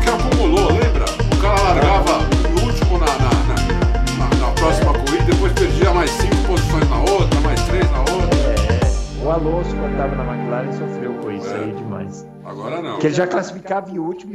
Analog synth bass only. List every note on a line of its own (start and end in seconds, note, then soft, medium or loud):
0.19 0.28 F1 medium
0.57 0.66 F1 medium
0.69 0.78 F2 medium
0.94 1.03 D#1 medium
1.19 1.28 D#1 medium
1.57 1.66 D#1 medium
1.70 1.78 D#1 medium
1.95 2.03 D#1 medium
2.20 2.28 D#1 medium
2.57 2.66 D#1 medium
2.69 2.78 D#1 medium
2.94 3.03 F1 medium
3.20 3.28 F1 medium
3.57 3.66 F1 medium
3.70 3.78 F1 medium
3.95 4.03 F1 medium
4.19 4.28 F1 medium
4.57 4.66 F1 loud
4.70 4.78 F1 medium
4.95 5.03 G1 medium
5.20 5.28 G1 medium
5.57 5.66 G1 loud
5.69 5.78 G1 medium
5.95 6.03 G1 medium
6.19 6.28 G1 medium
6.57 6.66 G1 medium
6.69 6.78 G1 medium
6.94 7.03 F1 medium
7.19 7.28 F1 medium
7.57 7.66 F1 medium
7.69 7.78 F1 medium
7.94 8.03 F1 medium
8.19 8.28 F1 medium
8.57 8.66 C2 medium
8.69 8.78 F2 medium
8.82 10.28 G1 loud